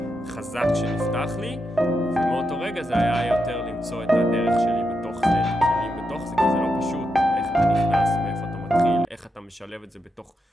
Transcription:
Already playing: A#1 G3 C4 D#4 C5 D5 D#5
0.61 A1 D5
1.00 C5
1.77 F3 C4 D#4 D#5
2.16 G5
2.93 A#1 F5
3.31 D#5
4.09 F3 A#3 D4 D#5
4.47 F5
5.23 A#1 G5
5.61 A#5
6.38 G3 C4 E4 A5
7.16 G5
7.55 A1 F5
7.94 G5
8.71 F3 C4 D#4 F5

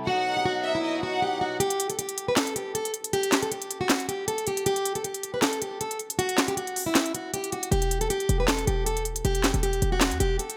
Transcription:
0.07 B2 F#3 D#4 F#4 F#5
0.37 G4
0.45 F#4
0.65 E5
0.75 E4
0.84 D#5
1.03 F#4 F#5
1.22 G4
1.41 F#4
1.60 G4, closed hi-hat
1.70 closed hi-hat
1.80 closed hi-hat
1.90 A4, closed hi-hat
1.99 G4, closed hi-hat
2.09 closed hi-hat
2.18 closed hi-hat
2.28 B4
2.37 A4, snare, clap, closed hi-hat
2.47 closed hi-hat
2.56 G4, closed hi-hat
2.75 A4, closed hi-hat
2.85 closed hi-hat
2.94 closed hi-hat
3.04 closed hi-hat
3.13 G4, closed hi-hat
3.23 closed hi-hat
3.32 snare, clap, closed hi-hat
3.42 A4, closed hi-hat
3.52 G4, closed hi-hat
3.62 closed hi-hat
3.71 closed hi-hat
3.81 F#4
3.90 snare, clap, closed hi-hat
4.00 closed hi-hat
4.09 G4, closed hi-hat
4.28 A4, closed hi-hat
4.38 closed hi-hat
4.47 G4, closed hi-hat
4.57 closed hi-hat
4.66 G4, closed hi-hat
4.76 closed hi-hat
4.85 closed hi-hat
4.95 A4, closed hi-hat
5.04 G4, closed hi-hat
5.14 closed hi-hat
5.23 closed hi-hat
5.34 B4
5.42 A4, snare, clap, closed hi-hat
5.53 closed hi-hat
5.62 G4, closed hi-hat
5.81 A4, closed hi-hat
5.91 closed hi-hat
5.99 closed hi-hat
6.10 closed hi-hat
6.19 F#4, closed hi-hat
6.29 closed hi-hat
6.38 snare, clap, closed hi-hat
6.48 G4, closed hi-hat
6.57 F#4, closed hi-hat
6.67 closed hi-hat
6.76 open hi-hat
6.86 E4
6.95 snare, clap, closed hi-hat
7.06 closed hi-hat
7.15 F#4, closed hi-hat
7.34 G4, closed hi-hat
7.44 closed hi-hat
7.52 F#4, closed hi-hat
7.63 closed hi-hat
7.71 E1 G4, closed hi-hat
7.82 closed hi-hat
7.91 closed hi-hat
8.01 A4, closed hi-hat
8.10 G4, closed hi-hat
8.20 closed hi-hat
8.29 E1, closed hi-hat
8.40 B4
8.48 A4, snare, clap, closed hi-hat
8.59 closed hi-hat
8.67 E1 G4, closed hi-hat
8.86 A4, closed hi-hat
8.97 closed hi-hat
9.05 closed hi-hat
9.16 closed hi-hat
9.25 E1 G4, closed hi-hat
9.35 closed hi-hat
9.44 snare, clap, closed hi-hat
9.54 E1 A4, closed hi-hat
9.63 G4, closed hi-hat
9.73 closed hi-hat
9.82 E1, closed hi-hat
9.92 F#4
10.01 snare, clap, closed hi-hat
10.11 E2, closed hi-hat
10.20 E1 G4, closed hi-hat
10.39 A4, closed hi-hat
10.50 closed hi-hat

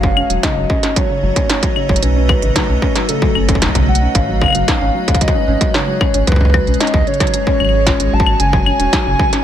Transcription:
Already playing: F#1 A3 C#4 D#4 F#4 B4 F5 A5
0.03 C#4, kick
0.17 C#4, claves
0.27 D#1 F#3 C#5, closed hi-hat
0.32 D#5
0.43 C#3 D#5, kick, snare, closed hi-hat
0.56 F#1 F#3
0.70 C#4, kick
0.83 C#4, snare, closed hi-hat
0.96 F#3 C#5, kick, closed hi-hat
1.10 C#3
1.23 F#1 F#3
1.36 C#4, kick, closed hi-hat
1.49 C#4, snare, closed hi-hat
1.63 F#3, kick, closed hi-hat
1.76 C#3, claves
1.89 F#1 F#3, kick
1.96 closed hi-hat
2.02 B1 C#4 B4, closed hi-hat
2.16 C#4
2.29 F#3 B4, kick, claves
2.42 A1 C#3, closed hi-hat
2.56 F#3, kick, snare, closed hi-hat
2.69 B1 C#4
2.82 C#4, kick
2.95 F#3, snare, closed hi-hat
3.09 C#3 A4, closed hi-hat
3.22 F#3, kick
3.35 F#1 C#4, claves
3.49 C#4, kick, closed hi-hat
3.55 kick
3.62 F#3, kick, snare, closed hi-hat
3.69 kick
3.75 B1 C#3, kick, closed hi-hat
3.88 F#3 F#5
3.95 closed hi-hat
4.02 C#4
4.15 G#1 G#3 C#4 F5, kick, closed hi-hat
4.28 F#3
4.41 C#3, kick, claves
4.44 claves
4.46 claves
4.48 claves
4.50 claves
4.53 F#1 F#3, closed hi-hat, claves
4.68 C#4, kick, snare, closed hi-hat
4.81 G#1 C#4
4.95 F#3
5.08 C#3, kick, closed hi-hat
5.15 kick, closed hi-hat
5.21 F#3 D#5, kick, closed hi-hat
5.28 kick, closed hi-hat
5.34 C#4
5.48 G#1 C#4
5.61 F#3, kick, closed hi-hat
5.74 C#3 C#5, snare
5.87 F#3
6.01 C#4, kick, claves
6.14 G#1 C#4, closed hi-hat
6.27 C#2 F#3 B4, kick, closed hi-hat
6.32 kick
6.36 kick
6.41 C#3, kick
6.45 C#5, kick
6.50 C#4, kick
6.54 F#3, kick, claves
6.60 F#4
6.67 B1 C#4, closed hi-hat
6.74 closed hi-hat
6.80 C#4 D#5, snare, closed hi-hat
6.87 closed hi-hat
6.94 C#2 F#3, kick
7.07 C#3 C#5, closed hi-hat
7.14 closed hi-hat
7.20 F#3, kick, snare, closed hi-hat, claves
7.27 closed hi-hat
7.34 C#4, closed hi-hat
7.47 C#4, kick
7.60 G#1 F#3, claves
7.65 claves
7.69 claves
7.74 G#3
7.87 C#4, kick, snare, closed hi-hat
8.00 G#1 G#3, closed hi-hat
8.13 G#1 F#3 A5
8.20 kick
8.26 G#1 F#3, claves
8.40 F#1 C#3 A3 G#5, closed hi-hat
8.53 F#3, kick
8.66 C#4 D#4, claves
8.79 D#1 C#4, closed hi-hat
8.93 F#3, kick, snare, closed hi-hat
9.06 F#1 C#3
9.13 D#5
9.19 F#3, kick
9.33 C#4, snare, closed hi-hat

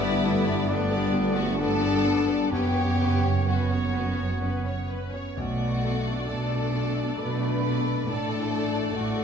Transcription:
Already playing: G1 G2 G3 B3 E4 D5 E5
0.02 B3 G4 B4 D5
0.24 A3 A4 B4
0.46 B3 D4 G4 D5
0.68 G3 A3 B3 D4 A4 B4 D5
0.91 B3 G4 A4 D5
1.14 A3 D4 A4 B4
1.35 A3 B3 F#4 G4 B4 D5 F#5
1.58 A3 B3 D4 A4 B4 D5 A5
1.81 B3 D4 G4 D5
2.05 A3 A4 B4
2.28 B3 G4 A4 D5
2.51 F#1 F#2 B3 C#4 G4 B4 C#5 G5
2.75 B3 B4 C#5
2.99 C#4 B4
3.23 B3 C#5
3.46 B3 C#4 F#4 B4 C#5 F#5
3.70 B3 C#4 C#5
3.94 B3 C#4 B4
4.18 B3 B4 C#5
4.42 C#4 B4
4.66 B3 C#5
4.90 C#4 B4
5.14 B3 C#4 C#5
5.36 B1 B2 A3 F#4 D5 F#5
5.61 D5
5.83 D4 A4 D5
6.07 D4
6.28 B1 B2 A3 D4 A4 D5 A5
6.52 A4
6.73 D4 A4 D5
6.96 D5
7.18 B1 B2 A3 D4 A4 B4 D5 B5
7.40 D4
7.62 D4 A4 D5
7.84 A4
8.07 A1 A2 A3 D4 A4 D5 A5
8.29 D5
8.51 D4 A4 D5
8.73 D4
8.94 A1 A2 A3 F#4 D5 F#5
9.16 A4

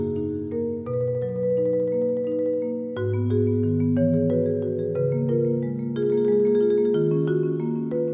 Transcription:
Already playing: F#2 A#3 G#4
0.16 D#4
0.51 A#3 A#4
0.86 B2 B4
0.93 B4
1.01 B4
1.08 B4
1.15 B4
1.22 F#3 B4
1.29 B4
1.36 B4
1.43 B4
1.50 B4
1.57 D#4 B4
1.66 B4
1.73 B4
1.80 B4
1.88 B4
1.92 A#3 B4
2.02 B4
2.09 B4
2.17 B4
2.24 D#4 B4
2.32 B4
2.39 B4
2.46 B4
2.53 B4
2.62 A#3
2.97 G#2 F#4
3.14 B3
3.30 F#4 G#4
3.47 B3
3.63 D#3
3.80 B3
3.97 E3 C#5
4.14 G#4
4.30 F#4 B4
4.46 G#4
4.63 F#4
4.79 G#4
4.95 C#3 B4
5.12 A#3
5.29 F4 A#4
5.45 A#3
5.63 G#3
5.79 A#3
5.96 F4 G#4
6.03 G#4
6.10 A#3 G#4
6.18 G#4
6.25 G#3 G#4
6.32 G#4
6.40 G#4
6.45 A#3 G#4
6.55 G#4
6.61 F4 G#4
6.70 G#4
6.78 A#3 G#4
6.85 G#4
6.94 D#3 F4
7.11 C#4
7.28 F4 F#4
7.43 C#4
7.60 A#3
7.75 C#4
7.91 F4 B4
8.08 C#4

